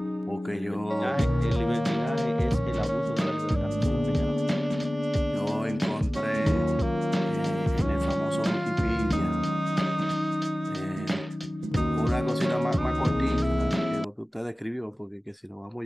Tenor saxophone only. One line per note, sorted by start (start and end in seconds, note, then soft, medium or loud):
0.00 0.49 D#4 loud
0.90 1.57 C#4 medium
1.56 2.56 A#3 medium
2.54 2.86 C#4 medium
2.88 3.21 C#4 medium
3.20 3.56 D#4 medium
3.55 4.84 D4 medium
4.85 5.86 D4 loud
6.16 6.84 C#4 loud
6.82 7.83 A#3 medium
7.81 8.48 C#4 loud
8.47 9.11 F4 loud
9.13 11.38 D#4 loud
11.77 12.06 D#4 loud
12.11 12.40 C#4 medium
12.45 12.79 C#4 medium
12.77 13.44 D#4 loud
13.43 13.74 E4 medium
13.77 14.05 E4 medium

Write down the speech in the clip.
porque El yo, libertinaje, el libertinaje es el abuso de la libertad, simple y llanamente. yo encontré eh, en el famoso Wikipedia eh, una cosita más, más cortica que lo que usted describió, porque que si nos vamos